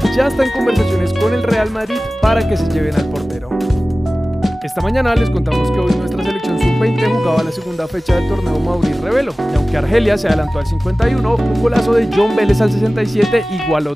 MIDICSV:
0, 0, Header, 1, 6, 480
1, 0, Start_track
1, 0, Key_signature, 2, "minor"
1, 0, Tempo, 732601
1, 1462, Time_signature, 4, 2, 24, 8
1, 9010, End_track
2, 0, Start_track
2, 0, Title_t, "Clean electric guitar"
2, 0, Program_c, 0, 27
2, 32, Note_on_c, 0, 70, 76
2, 250, Note_off_c, 0, 70, 0
2, 273, Note_on_c, 0, 70, 76
2, 450, Note_off_c, 0, 70, 0
2, 453, Note_on_c, 0, 72, 71
2, 500, Note_off_c, 0, 72, 0
2, 516, Note_on_c, 0, 73, 90
2, 750, Note_off_c, 0, 73, 0
2, 758, Note_on_c, 0, 73, 86
2, 997, Note_off_c, 0, 73, 0
2, 1004, Note_on_c, 0, 70, 74
2, 1066, Note_off_c, 0, 70, 0
2, 1246, Note_on_c, 0, 73, 79
2, 1480, Note_off_c, 0, 73, 0
2, 1483, Note_on_c, 0, 76, 81
2, 2538, Note_off_c, 0, 76, 0
2, 2538, Note_on_c, 0, 74, 81
2, 3127, Note_off_c, 0, 74, 0
2, 3385, Note_on_c, 0, 74, 96
2, 3450, Note_off_c, 0, 74, 0
2, 3614, Note_on_c, 0, 71, 86
2, 4051, Note_off_c, 0, 71, 0
2, 4054, Note_on_c, 0, 68, 57
2, 4094, Note_off_c, 0, 68, 0
2, 4097, Note_on_c, 0, 69, 80
2, 4322, Note_off_c, 0, 69, 0
2, 4330, Note_on_c, 0, 69, 85
2, 4571, Note_off_c, 0, 69, 0
2, 4574, Note_on_c, 0, 71, 98
2, 5296, Note_off_c, 0, 71, 0
2, 5299, Note_on_c, 0, 70, 80
2, 6713, Note_off_c, 0, 70, 0
2, 7945, Note_on_c, 0, 69, 88
2, 8640, Note_off_c, 0, 69, 0
2, 8669, Note_on_c, 0, 66, 73
2, 8897, Note_off_c, 0, 66, 0
2, 8907, Note_on_c, 0, 66, 84
2, 9010, Note_off_c, 0, 66, 0
2, 9010, End_track
3, 0, Start_track
3, 0, Title_t, "Reed electric piano"
3, 0, Program_c, 1, 4
3, 15, Note_on_c, 1, 58, 83
3, 16, Note_on_c, 1, 61, 69
3, 17, Note_on_c, 1, 64, 69
3, 20, Note_on_c, 1, 66, 84
3, 270, Note_off_c, 1, 58, 0
3, 271, Note_off_c, 1, 61, 0
3, 272, Note_off_c, 1, 64, 0
3, 273, Note_off_c, 1, 66, 0
3, 381, Note_on_c, 1, 58, 82
3, 382, Note_on_c, 1, 61, 70
3, 383, Note_on_c, 1, 64, 72
3, 386, Note_on_c, 1, 66, 90
3, 1053, Note_off_c, 1, 58, 0
3, 1053, Note_off_c, 1, 61, 0
3, 1054, Note_off_c, 1, 64, 0
3, 1055, Note_off_c, 1, 66, 0
3, 1462, Note_on_c, 1, 59, 57
3, 1463, Note_on_c, 1, 55, 64
3, 1464, Note_on_c, 1, 62, 66
3, 1466, Note_on_c, 1, 66, 71
3, 1631, Note_off_c, 1, 55, 0
3, 1631, Note_off_c, 1, 59, 0
3, 1632, Note_off_c, 1, 62, 0
3, 1632, Note_off_c, 1, 66, 0
3, 1696, Note_on_c, 1, 55, 80
3, 1699, Note_on_c, 1, 59, 64
3, 1699, Note_on_c, 1, 62, 64
3, 1701, Note_on_c, 1, 64, 82
3, 1868, Note_off_c, 1, 55, 0
3, 1869, Note_off_c, 1, 59, 0
3, 1869, Note_off_c, 1, 62, 0
3, 1870, Note_off_c, 1, 64, 0
3, 1942, Note_on_c, 1, 55, 73
3, 1945, Note_on_c, 1, 59, 68
3, 1945, Note_on_c, 1, 62, 69
3, 1947, Note_on_c, 1, 66, 83
3, 2194, Note_off_c, 1, 55, 0
3, 2196, Note_off_c, 1, 59, 0
3, 2196, Note_off_c, 1, 62, 0
3, 2196, Note_off_c, 1, 66, 0
3, 2299, Note_on_c, 1, 55, 100
3, 2301, Note_on_c, 1, 59, 80
3, 2301, Note_on_c, 1, 62, 83
3, 2302, Note_on_c, 1, 66, 94
3, 2658, Note_on_c, 1, 76, 71
3, 2883, Note_off_c, 1, 76, 0
3, 2899, Note_on_c, 1, 78, 67
3, 2972, Note_off_c, 1, 55, 0
3, 2973, Note_off_c, 1, 59, 0
3, 2973, Note_off_c, 1, 62, 0
3, 2974, Note_off_c, 1, 66, 0
3, 3124, Note_off_c, 1, 78, 0
3, 3137, Note_on_c, 1, 81, 70
3, 3363, Note_off_c, 1, 81, 0
3, 3376, Note_on_c, 1, 57, 66
3, 3376, Note_on_c, 1, 62, 61
3, 3377, Note_on_c, 1, 61, 62
3, 3378, Note_on_c, 1, 66, 73
3, 3547, Note_off_c, 1, 62, 0
3, 3548, Note_off_c, 1, 57, 0
3, 3548, Note_off_c, 1, 61, 0
3, 3548, Note_off_c, 1, 66, 0
3, 3619, Note_on_c, 1, 57, 72
3, 3621, Note_on_c, 1, 61, 66
3, 3621, Note_on_c, 1, 62, 70
3, 3623, Note_on_c, 1, 66, 85
3, 3789, Note_off_c, 1, 57, 0
3, 3790, Note_off_c, 1, 61, 0
3, 3790, Note_off_c, 1, 62, 0
3, 3791, Note_off_c, 1, 66, 0
3, 3857, Note_on_c, 1, 57, 79
3, 3859, Note_on_c, 1, 61, 73
3, 3860, Note_on_c, 1, 62, 73
3, 3860, Note_on_c, 1, 66, 84
3, 4111, Note_off_c, 1, 57, 0
3, 4112, Note_off_c, 1, 61, 0
3, 4113, Note_off_c, 1, 62, 0
3, 4113, Note_off_c, 1, 66, 0
3, 4215, Note_on_c, 1, 61, 77
3, 4217, Note_on_c, 1, 57, 75
3, 4217, Note_on_c, 1, 62, 72
3, 4217, Note_on_c, 1, 66, 88
3, 4889, Note_off_c, 1, 61, 0
3, 4890, Note_off_c, 1, 62, 0
3, 4891, Note_off_c, 1, 57, 0
3, 4891, Note_off_c, 1, 66, 0
3, 5297, Note_on_c, 1, 58, 64
3, 5297, Note_on_c, 1, 64, 66
3, 5298, Note_on_c, 1, 61, 68
3, 5300, Note_on_c, 1, 66, 80
3, 5467, Note_off_c, 1, 58, 0
3, 5467, Note_off_c, 1, 64, 0
3, 5468, Note_off_c, 1, 61, 0
3, 5469, Note_off_c, 1, 66, 0
3, 5543, Note_on_c, 1, 58, 77
3, 5545, Note_on_c, 1, 64, 69
3, 5545, Note_on_c, 1, 66, 82
3, 5546, Note_on_c, 1, 61, 70
3, 5710, Note_off_c, 1, 58, 0
3, 5711, Note_off_c, 1, 66, 0
3, 5712, Note_off_c, 1, 61, 0
3, 5712, Note_off_c, 1, 64, 0
3, 5786, Note_on_c, 1, 58, 69
3, 5787, Note_on_c, 1, 61, 70
3, 5790, Note_on_c, 1, 64, 66
3, 5790, Note_on_c, 1, 66, 89
3, 6035, Note_off_c, 1, 58, 0
3, 6036, Note_off_c, 1, 61, 0
3, 6037, Note_off_c, 1, 64, 0
3, 6037, Note_off_c, 1, 66, 0
3, 6148, Note_on_c, 1, 58, 88
3, 6149, Note_on_c, 1, 49, 85
3, 6150, Note_on_c, 1, 64, 75
3, 6150, Note_on_c, 1, 66, 104
3, 6509, Note_on_c, 1, 74, 73
3, 6729, Note_off_c, 1, 74, 0
3, 6745, Note_on_c, 1, 78, 65
3, 6815, Note_off_c, 1, 58, 0
3, 6816, Note_off_c, 1, 49, 0
3, 6816, Note_off_c, 1, 64, 0
3, 6816, Note_off_c, 1, 66, 0
3, 6855, Note_off_c, 1, 78, 0
3, 6864, Note_on_c, 1, 82, 64
3, 7197, Note_off_c, 1, 82, 0
3, 7218, Note_on_c, 1, 61, 80
3, 7219, Note_on_c, 1, 57, 77
3, 7221, Note_on_c, 1, 66, 88
3, 7222, Note_on_c, 1, 62, 70
3, 7387, Note_off_c, 1, 57, 0
3, 7387, Note_off_c, 1, 61, 0
3, 7389, Note_off_c, 1, 62, 0
3, 7389, Note_off_c, 1, 66, 0
3, 7458, Note_on_c, 1, 57, 91
3, 7459, Note_on_c, 1, 61, 85
3, 7462, Note_on_c, 1, 62, 85
3, 7462, Note_on_c, 1, 66, 101
3, 7627, Note_off_c, 1, 57, 0
3, 7627, Note_off_c, 1, 61, 0
3, 7629, Note_off_c, 1, 62, 0
3, 7629, Note_off_c, 1, 66, 0
3, 7696, Note_on_c, 1, 57, 93
3, 7700, Note_on_c, 1, 62, 82
3, 7700, Note_on_c, 1, 66, 107
3, 7701, Note_on_c, 1, 61, 86
3, 7949, Note_off_c, 1, 57, 0
3, 7951, Note_off_c, 1, 62, 0
3, 7951, Note_off_c, 1, 66, 0
3, 7952, Note_off_c, 1, 61, 0
3, 8055, Note_on_c, 1, 61, 70
3, 8056, Note_on_c, 1, 57, 74
3, 8057, Note_on_c, 1, 62, 73
3, 8057, Note_on_c, 1, 66, 86
3, 8727, Note_off_c, 1, 61, 0
3, 8728, Note_off_c, 1, 57, 0
3, 8728, Note_off_c, 1, 66, 0
3, 8729, Note_off_c, 1, 62, 0
3, 9010, End_track
4, 0, Start_track
4, 0, Title_t, "Fingered electric bass"
4, 0, Program_c, 2, 33
4, 0, Note_on_c, 2, 30, 90
4, 267, Note_off_c, 2, 30, 0
4, 505, Note_on_c, 2, 42, 86
4, 1139, Note_off_c, 2, 42, 0
4, 1464, Note_on_c, 2, 28, 95
4, 2188, Note_off_c, 2, 28, 0
4, 2425, Note_on_c, 2, 28, 96
4, 2967, Note_off_c, 2, 28, 0
4, 3142, Note_on_c, 2, 28, 82
4, 3323, Note_off_c, 2, 28, 0
4, 3384, Note_on_c, 2, 35, 99
4, 4108, Note_off_c, 2, 35, 0
4, 4342, Note_on_c, 2, 47, 86
4, 4976, Note_off_c, 2, 47, 0
4, 5302, Note_on_c, 2, 30, 83
4, 6026, Note_off_c, 2, 30, 0
4, 6261, Note_on_c, 2, 30, 85
4, 6623, Note_off_c, 2, 30, 0
4, 6741, Note_on_c, 2, 25, 73
4, 6849, Note_off_c, 2, 25, 0
4, 6861, Note_on_c, 2, 28, 78
4, 6969, Note_off_c, 2, 28, 0
4, 6982, Note_on_c, 2, 30, 83
4, 7090, Note_off_c, 2, 30, 0
4, 7101, Note_on_c, 2, 34, 69
4, 7209, Note_off_c, 2, 34, 0
4, 7221, Note_on_c, 2, 35, 89
4, 7944, Note_off_c, 2, 35, 0
4, 8182, Note_on_c, 2, 47, 92
4, 8814, Note_off_c, 2, 47, 0
4, 9010, End_track
5, 0, Start_track
5, 0, Title_t, "Muted fingered electric bass strokes"
5, 1343, Note_on_c, 9, 29, 31
5, 1408, Note_off_c, 9, 29, 0
5, 5187, Note_on_c, 9, 29, 31
5, 5253, Note_off_c, 9, 29, 0
5, 9010, End_track
6, 0, Start_track
6, 0, Title_t, "Drums"
6, 23, Note_on_c, 9, 42, 75
6, 29, Note_on_c, 9, 38, 113
6, 88, Note_off_c, 9, 42, 0
6, 95, Note_off_c, 9, 38, 0
6, 266, Note_on_c, 9, 42, 55
6, 332, Note_off_c, 9, 42, 0
6, 504, Note_on_c, 9, 42, 81
6, 505, Note_on_c, 9, 36, 82
6, 569, Note_off_c, 9, 42, 0
6, 571, Note_off_c, 9, 36, 0
6, 742, Note_on_c, 9, 42, 62
6, 807, Note_off_c, 9, 42, 0
6, 984, Note_on_c, 9, 42, 79
6, 990, Note_on_c, 9, 38, 98
6, 1049, Note_off_c, 9, 42, 0
6, 1056, Note_off_c, 9, 38, 0
6, 1221, Note_on_c, 9, 42, 61
6, 1287, Note_off_c, 9, 42, 0
6, 1461, Note_on_c, 9, 42, 74
6, 1464, Note_on_c, 9, 36, 93
6, 1527, Note_off_c, 9, 42, 0
6, 1530, Note_off_c, 9, 36, 0
6, 1702, Note_on_c, 9, 42, 68
6, 1767, Note_off_c, 9, 42, 0
6, 1942, Note_on_c, 9, 42, 87
6, 1948, Note_on_c, 9, 38, 117
6, 2007, Note_off_c, 9, 42, 0
6, 2014, Note_off_c, 9, 38, 0
6, 2180, Note_on_c, 9, 42, 65
6, 2246, Note_off_c, 9, 42, 0
6, 2423, Note_on_c, 9, 42, 82
6, 2425, Note_on_c, 9, 36, 76
6, 2489, Note_off_c, 9, 42, 0
6, 2490, Note_off_c, 9, 36, 0
6, 2662, Note_on_c, 9, 42, 60
6, 2728, Note_off_c, 9, 42, 0
6, 2903, Note_on_c, 9, 42, 71
6, 2909, Note_on_c, 9, 38, 99
6, 2968, Note_off_c, 9, 42, 0
6, 2975, Note_off_c, 9, 38, 0
6, 3144, Note_on_c, 9, 42, 57
6, 3210, Note_off_c, 9, 42, 0
6, 3383, Note_on_c, 9, 42, 68
6, 3384, Note_on_c, 9, 36, 91
6, 3449, Note_off_c, 9, 42, 0
6, 3450, Note_off_c, 9, 36, 0
6, 3622, Note_on_c, 9, 42, 61
6, 3688, Note_off_c, 9, 42, 0
6, 3860, Note_on_c, 9, 42, 80
6, 3866, Note_on_c, 9, 38, 110
6, 3925, Note_off_c, 9, 42, 0
6, 3932, Note_off_c, 9, 38, 0
6, 4101, Note_on_c, 9, 42, 51
6, 4167, Note_off_c, 9, 42, 0
6, 4343, Note_on_c, 9, 36, 79
6, 4343, Note_on_c, 9, 42, 74
6, 4408, Note_off_c, 9, 36, 0
6, 4409, Note_off_c, 9, 42, 0
6, 4583, Note_on_c, 9, 42, 58
6, 4649, Note_off_c, 9, 42, 0
6, 4824, Note_on_c, 9, 42, 67
6, 4831, Note_on_c, 9, 38, 98
6, 4890, Note_off_c, 9, 42, 0
6, 4896, Note_off_c, 9, 38, 0
6, 5064, Note_on_c, 9, 42, 54
6, 5130, Note_off_c, 9, 42, 0
6, 5303, Note_on_c, 9, 36, 98
6, 5305, Note_on_c, 9, 42, 76
6, 5369, Note_off_c, 9, 36, 0
6, 5371, Note_off_c, 9, 42, 0
6, 5544, Note_on_c, 9, 42, 63
6, 5610, Note_off_c, 9, 42, 0
6, 5780, Note_on_c, 9, 42, 85
6, 5787, Note_on_c, 9, 38, 109
6, 5846, Note_off_c, 9, 42, 0
6, 5852, Note_off_c, 9, 38, 0
6, 6022, Note_on_c, 9, 42, 58
6, 6088, Note_off_c, 9, 42, 0
6, 6261, Note_on_c, 9, 42, 83
6, 6263, Note_on_c, 9, 36, 82
6, 6326, Note_off_c, 9, 42, 0
6, 6328, Note_off_c, 9, 36, 0
6, 6504, Note_on_c, 9, 42, 61
6, 6569, Note_off_c, 9, 42, 0
6, 6742, Note_on_c, 9, 42, 72
6, 6749, Note_on_c, 9, 38, 105
6, 6808, Note_off_c, 9, 42, 0
6, 6814, Note_off_c, 9, 38, 0
6, 6980, Note_on_c, 9, 42, 62
6, 7045, Note_off_c, 9, 42, 0
6, 7220, Note_on_c, 9, 49, 78
6, 7222, Note_on_c, 9, 36, 100
6, 7285, Note_off_c, 9, 49, 0
6, 7287, Note_off_c, 9, 36, 0
6, 7462, Note_on_c, 9, 51, 60
6, 7528, Note_off_c, 9, 51, 0
6, 7704, Note_on_c, 9, 51, 82
6, 7711, Note_on_c, 9, 38, 110
6, 7770, Note_off_c, 9, 51, 0
6, 7776, Note_off_c, 9, 38, 0
6, 7945, Note_on_c, 9, 51, 60
6, 8011, Note_off_c, 9, 51, 0
6, 8183, Note_on_c, 9, 36, 88
6, 8185, Note_on_c, 9, 51, 78
6, 8249, Note_off_c, 9, 36, 0
6, 8251, Note_off_c, 9, 51, 0
6, 8425, Note_on_c, 9, 51, 59
6, 8490, Note_off_c, 9, 51, 0
6, 8660, Note_on_c, 9, 51, 76
6, 8667, Note_on_c, 9, 38, 101
6, 8726, Note_off_c, 9, 51, 0
6, 8732, Note_off_c, 9, 38, 0
6, 8897, Note_on_c, 9, 51, 61
6, 8963, Note_off_c, 9, 51, 0
6, 9010, End_track
0, 0, End_of_file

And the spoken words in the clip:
ya está en conversaciones con el Real Madrid para que se lleven al portero. Esta mañana les contamos que hoy nuestra selección sub-20 jugaba la segunda fecha del torneo Maurice Revelo, y aunque Argelia se adelantó al 51, un golazo de John Vélez al 67 igualó